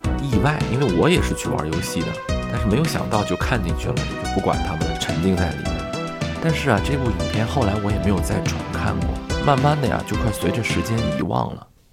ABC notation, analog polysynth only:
X:1
M:4/4
L:1/16
Q:1/4=107
K:Em
V:1 name="Analog polysynth"
z2 A3- A/2 c/2 B6 B2 c2 | ^d6 d4 z2 d2 f2 | g2 f2 e2 g2 e2 e2 d2 B2 | B3 d3 e6 z4 |
z2 B6 c4 c2 d2 |]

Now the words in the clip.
意外，因为我也是去玩游戏的。但是没有想到就看进去了，就就不管他们了，沉浸在里面。但是啊，这部影片后来我也没有再重看过，慢慢的呀，就快随着时间遗忘了。